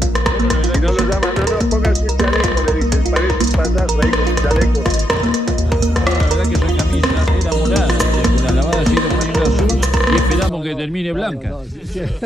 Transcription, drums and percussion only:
0.02 kick loud
0.02 closed hi-hat medium
0.15 cross-stick medium
0.15 closed hi-hat soft
0.26 kick loud
0.26 cross-stick loud
0.26 closed hi-hat medium
0.40 closed hi-hat soft
0.50 kick loud
0.50 cross-stick medium
0.50 closed hi-hat medium
0.64 closed hi-hat medium
0.74 kick loud
0.74 closed hi-hat medium
0.88 closed hi-hat soft
0.99 cross-stick medium
0.99 closed hi-hat medium
1.12 kick loud
1.12 closed hi-hat medium
1.23 cross-stick loud
1.23 closed hi-hat medium
1.36 kick loud
1.36 closed hi-hat soft
1.39 kick medium
1.42 kick medium
1.44 kick medium
1.47 kick soft
1.47 cross-stick medium
1.47 closed hi-hat medium
1.50 kick soft
1.54 kick soft
1.57 kick soft
1.61 kick loud
1.61 closed hi-hat medium
1.71 closed hi-hat soft
1.85 kick loud
1.85 closed hi-hat soft
1.95 closed hi-hat medium
2.09 closed hi-hat medium
2.20 kick loud
2.20 cross-stick medium
2.20 closed hi-hat medium
2.24 cross-stick medium
2.28 cross-stick medium
2.33 cross-stick medium
2.33 closed hi-hat soft
2.36 cross-stick medium
2.40 kick loud
2.40 cross-stick loud
2.40 closed hi-hat medium
2.48 cross-stick medium
2.52 cross-stick soft
2.57 cross-stick soft
2.57 closed hi-hat medium
2.60 cross-stick soft
2.64 kick loud
2.64 cross-stick soft
2.64 closed hi-hat soft
2.81 closed hi-hat soft
2.92 kick loud
2.92 closed hi-hat medium
3.06 closed hi-hat medium
3.16 cross-stick loud
3.16 closed hi-hat medium
3.30 kick loud
3.30 closed hi-hat soft
3.40 cross-stick medium
3.40 closed hi-hat medium
3.44 closed hi-hat medium
3.47 closed hi-hat medium
3.51 kick loud
3.51 closed hi-hat soft
3.65 closed hi-hat medium
3.78 kick loud
3.78 closed hi-hat soft
3.89 closed hi-hat medium
4.02 kick loud
4.02 cross-stick medium
4.02 closed hi-hat medium
4.13 cross-stick loud
4.13 closed hi-hat medium
4.27 closed hi-hat soft
4.37 kick soft
4.37 cross-stick medium
4.37 closed hi-hat medium
4.44 kick medium
4.51 kick medium
4.51 closed hi-hat medium
4.56 kick medium
4.61 kick loud
4.61 closed hi-hat soft
4.75 closed hi-hat soft
4.86 kick loud
4.86 cross-stick medium
4.86 closed hi-hat soft
4.90 closed hi-hat medium
4.94 closed hi-hat medium
4.99 closed hi-hat medium
5.10 kick loud
5.10 cross-stick loud
5.10 closed hi-hat medium
5.13 kick medium
5.17 kick medium
5.20 kick medium
5.23 kick medium
5.23 closed hi-hat soft
5.26 kick soft
5.29 kick soft
5.31 kick soft
5.31 cross-stick soft
5.31 closed hi-hat medium
5.48 kick loud
5.48 closed hi-hat medium
5.58 closed hi-hat soft
5.72 kick loud
5.72 closed hi-hat soft
5.82 closed hi-hat medium
5.96 kick loud
5.96 cross-stick medium
5.96 closed hi-hat medium
6.07 cross-stick loud
6.07 closed hi-hat soft
6.11 closed hi-hat soft
6.15 closed hi-hat soft
6.20 kick loud
6.20 closed hi-hat soft
6.23 closed hi-hat soft
6.27 closed hi-hat soft
6.31 closed hi-hat medium
6.44 closed hi-hat soft
6.55 kick loud
6.55 closed hi-hat soft
6.62 cross-stick soft
6.69 closed hi-hat soft
6.79 kick loud
6.79 closed hi-hat medium
6.93 closed hi-hat soft
7.03 kick loud
7.03 cross-stick loud
7.03 closed hi-hat medium
7.10 kick medium
7.17 kick medium
7.17 closed hi-hat soft
7.19 closed hi-hat soft
7.21 kick medium
7.21 closed hi-hat soft
7.23 closed hi-hat soft
7.26 kick loud
7.26 cross-stick soft
7.26 closed hi-hat soft
7.41 closed hi-hat medium
7.52 closed hi-hat soft
7.65 closed hi-hat soft
7.76 kick loud
7.76 closed hi-hat medium
7.90 cross-stick medium
7.90 closed hi-hat soft
8.00 kick loud
8.00 cross-stick loud
8.00 closed hi-hat soft
8.00 shaker medium
8.14 closed hi-hat soft
8.24 kick loud
8.24 cross-stick medium
8.24 closed hi-hat medium
8.38 closed hi-hat soft
8.49 kick loud
8.49 closed hi-hat soft
8.62 closed hi-hat soft
8.73 cross-stick medium
8.73 closed hi-hat medium
8.86 kick loud
8.86 closed hi-hat medium
8.97 cross-stick loud
8.97 closed hi-hat soft
9.10 kick loud
9.10 closed hi-hat soft
9.21 cross-stick soft
9.21 closed hi-hat medium
9.26 cross-stick soft
9.29 cross-stick soft
9.35 kick loud
9.35 cross-stick soft
9.35 closed hi-hat soft
9.37 cross-stick soft
9.42 cross-stick soft
9.42 closed hi-hat soft
9.59 kick loud
9.59 closed hi-hat soft
9.69 closed hi-hat medium
9.83 cross-stick medium
9.83 closed hi-hat soft
9.83 shaker medium
9.94 kick loud
9.94 cross-stick soft
9.94 closed hi-hat soft
9.97 cross-stick medium
10.00 cross-stick medium
10.04 cross-stick medium
10.07 cross-stick medium
10.07 closed hi-hat soft
10.10 cross-stick medium
10.12 cross-stick medium
10.15 kick loud
10.15 cross-stick medium
10.15 closed hi-hat medium
10.31 closed hi-hat soft
10.42 kick loud
10.42 closed hi-hat soft

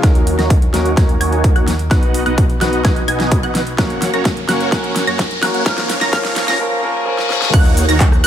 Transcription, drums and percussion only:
0.03 kick loud
0.03 snare soft
0.03 closed hi-hat medium
0.15 closed hi-hat soft
0.27 open hi-hat loud
0.39 snare soft
0.39 closed hi-hat soft
0.50 kick loud
0.50 closed hi-hat medium
0.62 closed hi-hat soft
0.74 snare soft
0.74 open hi-hat medium
0.86 closed hi-hat soft
0.97 kick loud
0.97 snare medium
0.97 closed hi-hat medium
1.09 closed hi-hat soft
1.21 open hi-hat loud
1.32 closed hi-hat soft
1.44 kick loud
1.44 closed hi-hat medium
1.56 closed hi-hat soft
1.68 snare medium
1.68 open hi-hat medium
1.79 closed hi-hat soft
1.91 kick loud
1.91 snare medium
1.91 closed hi-hat medium
2.03 closed hi-hat soft
2.14 open hi-hat loud
2.26 closed hi-hat soft
2.38 kick loud
2.38 closed hi-hat medium
2.50 closed hi-hat soft
2.61 snare medium
2.61 open hi-hat medium
2.73 closed hi-hat soft
2.85 kick loud
2.85 snare medium
2.85 closed hi-hat medium
2.96 closed hi-hat soft
3.08 open hi-hat loud
3.20 snare medium
3.20 closed hi-hat soft
3.32 kick loud
3.32 closed hi-hat medium
3.43 closed hi-hat soft
3.55 snare medium
3.55 open hi-hat medium
3.67 closed hi-hat soft
3.78 kick loud
3.78 snare medium
3.78 closed hi-hat medium
3.90 closed hi-hat soft
4.02 snare medium
4.02 open hi-hat loud
4.14 closed hi-hat soft
4.25 kick loud
4.25 snare medium
4.25 closed hi-hat medium
4.37 closed hi-hat soft
4.49 snare medium
4.49 open hi-hat loud
4.60 closed hi-hat soft
4.72 kick loud
4.72 snare medium
4.72 closed hi-hat medium
4.84 closed hi-hat soft
4.96 snare medium
4.96 open hi-hat loud
5.07 closed hi-hat soft
5.19 kick loud
5.19 snare medium
5.19 closed hi-hat medium
5.31 closed hi-hat soft
5.43 snare medium
5.43 open hi-hat medium
5.54 closed hi-hat soft
5.66 kick loud
5.66 snare loud
5.66 closed hi-hat medium
5.78 snare medium
5.78 closed hi-hat soft
5.90 snare medium
5.90 open hi-hat loud
6.01 snare medium
6.01 closed hi-hat soft
6.13 kick loud
6.13 snare medium
6.13 closed hi-hat medium
6.25 snare medium
6.25 closed hi-hat soft
6.36 snare loud
6.36 open hi-hat loud
6.48 snare medium
6.48 closed hi-hat soft
7.18 snare medium
7.30 snare medium
7.42 snare medium
7.54 kick loud
7.54 closed hi-hat medium
7.54 crash loud
7.54 cabasa soft
7.65 closed hi-hat soft
7.65 cabasa soft
7.77 open hi-hat loud
7.77 cabasa medium
7.89 closed hi-hat medium
7.89 cabasa soft
8.00 kick loud
8.00 clap loud
8.00 closed hi-hat medium
8.00 cabasa soft
8.12 cross-stick medium
8.12 cabasa soft

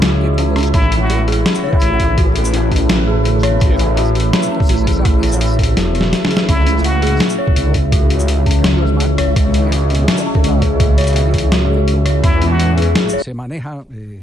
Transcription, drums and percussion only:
0.02 cross-stick soft
0.02 snare loud
0.02 closed hi-hat medium
0.38 closed hi-hat medium
0.56 cross-stick medium
0.56 closed hi-hat soft
0.58 closed hi-hat soft
0.61 closed hi-hat soft
0.63 closed hi-hat medium
0.74 kick loud
0.74 cross-stick soft
0.74 closed hi-hat medium
0.92 closed hi-hat medium
1.10 closed hi-hat medium
1.28 closed hi-hat soft
1.32 closed hi-hat medium
1.46 cross-stick soft
1.46 snare loud
1.46 closed hi-hat medium
1.55 shaker medium
1.73 kick loud
1.82 closed hi-hat medium
2.00 kick medium
2.00 closed hi-hat medium
2.18 kick loud
2.18 closed hi-hat medium
2.36 closed hi-hat medium
2.45 shaker medium
2.54 closed hi-hat medium
2.72 kick medium
2.72 closed hi-hat soft
2.76 closed hi-hat medium
2.89 cross-stick soft
2.89 snare loud
2.89 closed hi-hat medium
3.25 closed hi-hat medium
3.43 cross-stick medium
3.43 closed hi-hat medium
3.61 kick loud
3.61 cross-stick soft
3.61 closed hi-hat medium
3.79 closed hi-hat medium
3.97 closed hi-hat medium
4.15 closed hi-hat medium
4.20 closed hi-hat medium
4.33 cross-stick medium
4.33 snare loud
4.33 closed hi-hat medium
4.42 shaker medium
4.60 kick loud
4.69 closed hi-hat medium
4.87 kick medium
4.87 closed hi-hat medium
5.05 kick loud
5.05 cross-stick soft
5.05 closed hi-hat medium
5.23 closed hi-hat medium
5.32 shaker medium
5.41 closed hi-hat medium
5.59 kick medium
5.59 closed hi-hat soft
5.63 closed hi-hat medium
5.77 snare medium
5.77 closed hi-hat medium
5.95 closed hi-hat soft
6.01 snare medium
6.13 snare medium
6.13 closed hi-hat medium
6.25 snare loud
6.31 closed hi-hat medium
6.37 snare loud
6.49 kick loud
6.49 cross-stick soft
6.49 closed hi-hat medium
6.67 closed hi-hat medium
6.84 closed hi-hat medium
7.02 closed hi-hat medium
7.07 closed hi-hat medium
7.20 cross-stick medium
7.20 snare loud
7.20 closed hi-hat medium
7.29 shaker medium
7.47 kick loud
7.56 closed hi-hat medium
7.74 kick medium
7.74 closed hi-hat medium
7.92 kick loud
7.92 closed hi-hat medium
8.10 closed hi-hat medium
8.19 shaker medium
8.28 closed hi-hat medium
8.46 kick medium
8.46 closed hi-hat medium
8.51 closed hi-hat medium
8.64 cross-stick medium
8.64 snare loud
8.64 closed hi-hat medium
9.00 closed hi-hat medium
9.18 cross-stick medium
9.18 closed hi-hat medium
9.36 kick loud
9.36 cross-stick soft
9.36 closed hi-hat medium
9.54 closed hi-hat medium
9.72 closed hi-hat medium
9.90 closed hi-hat medium
9.95 closed hi-hat medium
10.08 cross-stick soft
10.08 snare loud
10.08 closed hi-hat medium
10.17 shaker medium
10.35 kick loud
10.44 closed hi-hat medium
10.62 kick medium
10.62 closed hi-hat medium
10.80 kick loud
10.80 closed hi-hat medium
10.98 closed hi-hat medium
11.01 closed hi-hat medium
11.04 closed hi-hat soft
11.07 closed hi-hat soft
11.07 shaker medium
11.10 closed hi-hat soft
11.13 closed hi-hat soft
11.16 closed hi-hat medium
11.34 kick medium
11.34 closed hi-hat medium
11.38 closed hi-hat medium
11.52 cross-stick medium
11.52 snare loud
11.52 closed hi-hat medium
11.88 closed hi-hat medium
12.06 cross-stick medium
12.06 closed hi-hat medium
12.24 kick loud
12.24 cross-stick soft
12.24 closed hi-hat medium
12.42 closed hi-hat medium
12.60 closed hi-hat medium
12.78 closed hi-hat soft
12.82 closed hi-hat medium
12.95 cross-stick soft
12.95 snare loud
12.95 closed hi-hat medium
13.09 shaker medium

